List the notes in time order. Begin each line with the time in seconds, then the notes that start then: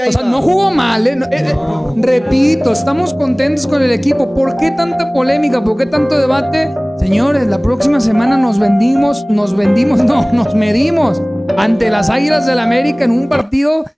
0.40 F3 A#3 G4 D5
0.76 F5
0.87 G5
1.22 F5
1.57 F5
2.02 F3 A#3 G4
2.25 G2 F3 C4 G#4 C5
2.61 D#5
2.72 F5
3.07 D#5
3.41 D5
3.64 G2 F3 C4 D4 C5
4.09 F3 A#3 G4 D5
4.45 F5
4.57 G5
4.92 F5
5.26 F5
5.49 F3 A#3 G4
5.94 G2 D#3 C4 G4 C5
6.30 D#5
6.42 F5
6.76 D#5
7.10 G2 D#3 C4 F4 D5
7.34 C5
7.79 F3 A#3 G4 D5
8.14 F5
8.26 G5
8.61 F5
8.95 F5
9.41 F3 A#3 G4
9.64 G2 F3 C4 G#4 C5
9.99 D#5
10.11 F5
10.45 D#5
10.80 D5
11.03 G2 F3 C4 D4 C5
11.48 F3 A#3 G4 D5
11.84 F5
11.95 G5
12.30 F5
12.65 F5
12.87 F3 A#3 G4
13.32 G2 D#3 C4 G4 C5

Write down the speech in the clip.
O sea, no jugó mal, ¿eh? No, eh, eh, No. repito, estamos contentos con el equipo. ¿Por qué tanta polémica? ¿Por qué tanto debate? Señores, la próxima semana nos vendimos, nos vendimos, no, nos medimos ante las Águilas del América en un partido